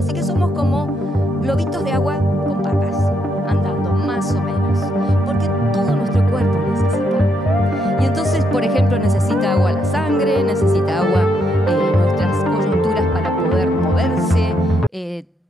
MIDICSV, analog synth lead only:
0, 0, Header, 1, 2, 480
1, 0, Start_track
1, 0, Key_signature, -2, "minor"
1, 0, Tempo, 526316
1, 84, Time_signature, 4, 2, 24, 8
1, 13560, End_track
2, 0, Start_track
2, 0, Title_t, "Analog synth lead"
2, 0, Program_c, 0, 81
2, 5844, Note_on_c, 0, 70, 93
2, 6324, Note_on_c, 0, 72, 97
2, 6337, Note_off_c, 0, 70, 0
2, 6561, Note_on_c, 0, 74, 95
2, 6575, Note_off_c, 0, 72, 0
2, 6795, Note_off_c, 0, 74, 0
2, 6801, Note_on_c, 0, 77, 115
2, 7523, Note_on_c, 0, 75, 97
2, 7537, Note_off_c, 0, 77, 0
2, 7763, Note_on_c, 0, 74, 90
2, 7777, Note_off_c, 0, 75, 0
2, 8244, Note_off_c, 0, 74, 0
2, 8485, Note_on_c, 0, 72, 113
2, 8931, Note_off_c, 0, 72, 0
2, 9201, Note_on_c, 0, 69, 90
2, 9440, Note_on_c, 0, 70, 90
2, 9453, Note_off_c, 0, 69, 0
2, 9678, Note_on_c, 0, 67, 96
2, 9692, Note_off_c, 0, 70, 0
2, 10036, Note_off_c, 0, 67, 0
2, 10041, Note_on_c, 0, 69, 95
2, 10400, Note_on_c, 0, 70, 97
2, 10414, Note_off_c, 0, 69, 0
2, 10632, Note_off_c, 0, 70, 0
2, 10638, Note_on_c, 0, 72, 110
2, 10975, Note_off_c, 0, 72, 0
2, 11001, Note_on_c, 0, 72, 108
2, 11361, Note_on_c, 0, 70, 97
2, 11375, Note_off_c, 0, 72, 0
2, 11592, Note_off_c, 0, 70, 0
2, 11597, Note_on_c, 0, 69, 101
2, 13004, Note_off_c, 0, 69, 0
2, 13527, Note_on_c, 0, 70, 101
2, 13560, Note_off_c, 0, 70, 0
2, 13560, End_track
0, 0, End_of_file